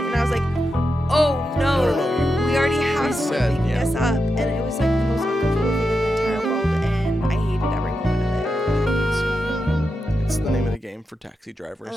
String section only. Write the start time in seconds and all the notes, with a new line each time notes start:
Already playing: A3 E4 G4
0.73 D3 G#3 E4
3.97 C3 A3 G4
7.22 A#3 F#4
10.47 F3 G4